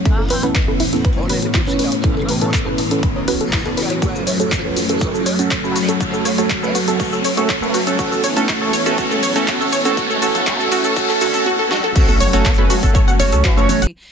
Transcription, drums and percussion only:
0.05 kick, closed hi-hat
0.30 open hi-hat
0.43 closed hi-hat
0.55 kick, clap, closed hi-hat
0.80 open hi-hat
0.93 closed hi-hat
1.05 kick, closed hi-hat
1.29 open hi-hat
1.42 closed hi-hat
1.54 kick, clap, closed hi-hat
1.79 open hi-hat
1.92 closed hi-hat
2.04 kick, closed hi-hat
2.29 open hi-hat
2.41 closed hi-hat
2.53 kick, clap, closed hi-hat
2.78 open hi-hat
2.91 closed hi-hat
3.03 kick, closed hi-hat
3.28 open hi-hat
3.41 closed hi-hat
3.53 kick, clap, closed hi-hat
3.77 open hi-hat
3.90 closed hi-hat
4.02 kick, closed hi-hat, shaker
4.16 shaker
4.27 open hi-hat, shaker
4.40 closed hi-hat, shaker
4.52 kick, clap, closed hi-hat, shaker
4.76 open hi-hat, shaker
4.89 closed hi-hat, shaker
5.01 kick, closed hi-hat, shaker
5.15 shaker
5.26 open hi-hat, shaker
5.39 closed hi-hat, shaker
5.51 kick, clap, closed hi-hat, shaker
5.64 shaker
5.76 open hi-hat, shaker
5.88 closed hi-hat, shaker
6.00 kick, closed hi-hat, shaker
6.14 shaker
6.25 open hi-hat, shaker
6.38 closed hi-hat, shaker
6.50 kick, clap, closed hi-hat, shaker
6.63 shaker
6.75 open hi-hat, shaker
6.88 closed hi-hat, shaker
7.00 kick, closed hi-hat, shaker
7.13 shaker
7.24 open hi-hat, shaker
7.37 closed hi-hat, shaker
7.49 kick, clap, closed hi-hat, shaker
7.63 shaker
7.74 open hi-hat, shaker
7.87 closed hi-hat, shaker
7.99 kick, closed hi-hat, shaker
8.12 shaker
8.24 open hi-hat, shaker
8.37 closed hi-hat, shaker
8.48 kick, clap, closed hi-hat, shaker
8.73 open hi-hat, shaker
8.86 closed hi-hat, shaker
8.98 kick, closed hi-hat, shaker
9.12 shaker
9.23 open hi-hat, shaker
9.36 closed hi-hat, shaker
9.48 kick, clap, closed hi-hat, shaker
9.61 shaker
9.72 open hi-hat, shaker
9.85 closed hi-hat, shaker
9.97 kick, closed hi-hat, shaker
10.11 shaker
10.22 open hi-hat, shaker
10.35 closed hi-hat, shaker
10.47 kick, clap, closed hi-hat, shaker
10.60 shaker
10.72 open hi-hat, shaker
10.84 closed hi-hat, shaker
10.96 kick, closed hi-hat, shaker
11.09 clap, shaker
11.21 open hi-hat, shaker
11.34 closed hi-hat, shaker
11.71 snare
11.96 kick, closed hi-hat, crash, shaker
12.09 high conga, shaker
12.20 open hi-hat, shaker
12.33 closed hi-hat, shaker
12.45 kick, clap, closed hi-hat, high conga, shaker
12.70 open hi-hat, shaker
12.83 kick, closed hi-hat, high conga, shaker
12.95 kick, closed hi-hat, shaker
13.08 shaker
13.20 open hi-hat, high conga, shaker
13.32 closed hi-hat, shaker
13.44 kick, clap, closed hi-hat, shaker
13.58 shaker
13.69 open hi-hat, high conga, low conga, shaker
13.82 closed hi-hat, shaker

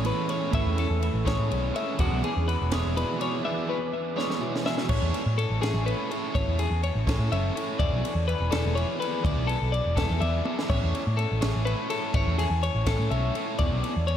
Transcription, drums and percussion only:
0.05 ride
0.29 ride
0.53 kick, ride
0.78 ride
1.03 ride
1.27 kick, snare, ride
1.52 ride
1.76 ride
1.99 kick, ride
2.24 ride
2.49 ride
2.72 snare, ride
2.97 ride
3.21 ride
4.19 snare
4.30 snare
4.56 snare
4.66 snare
4.78 snare
4.89 kick, crash
5.14 ride
5.39 ride
5.63 snare, ride
5.88 ride
6.11 ride
6.35 kick, ride
6.59 ride
6.83 ride
7.07 kick, snare, ride
7.32 ride
7.57 ride
7.80 kick, ride
8.05 ride
8.29 ride
8.52 snare, ride
8.77 ride
9.02 ride
9.25 kick, ride
9.49 ride
9.74 ride
9.97 kick, snare, ride
10.21 ride
10.45 high tom
10.59 snare
10.70 kick, crash
10.95 ride
11.19 ride
11.42 snare, ride
11.67 ride
11.90 ride
12.14 kick, ride
12.39 ride
12.63 ride
12.86 kick, snare, ride
13.11 ride
13.35 ride
13.59 kick, ride
13.84 ride
14.08 ride

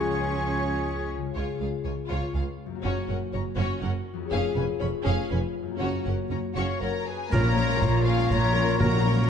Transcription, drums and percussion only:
7.32 concert bass drum, snare, crash
7.57 snare
7.70 snare
7.82 concert bass drum, snare
8.19 snare
8.30 concert bass drum, snare
8.56 snare
8.68 snare
8.80 concert bass drum, snare

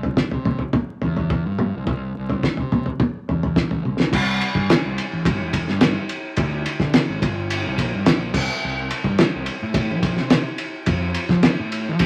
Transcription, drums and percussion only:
0.03 floor tom
0.17 kick, snare
0.31 floor tom
0.45 floor tom, mid tom
0.59 floor tom
0.73 kick, floor tom, mid tom
1.02 floor tom
1.16 floor tom
1.30 kick, floor tom
1.59 mid tom
1.87 kick, floor tom
2.30 floor tom
2.43 kick, snare
2.57 floor tom
2.72 floor tom, mid tom
2.86 floor tom
3.00 kick, floor tom, mid tom
3.29 floor tom
3.43 floor tom
3.56 kick, snare, floor tom
3.71 floor tom
3.85 high tom
4.00 snare
4.13 kick, crash
4.41 ride
4.55 kick
4.70 snare, ride
4.98 ride
5.25 kick, ride
5.53 kick, ride
5.68 snare
5.81 snare, ride
6.09 ride
6.36 kick, ride
6.66 ride
6.80 kick, snare
6.94 snare, ride
7.22 kick, ride
7.50 ride
7.78 kick, ride
8.06 snare, ride
8.34 kick, crash
8.91 ride
9.04 kick
9.18 snare, ride
9.46 ride
9.74 kick, ride
10.03 kick, ride
10.17 snare
10.30 snare, ride
10.58 ride
10.86 kick, ride
11.14 ride
11.29 kick, snare
11.43 snare, ride
11.72 ride
11.99 kick, ride

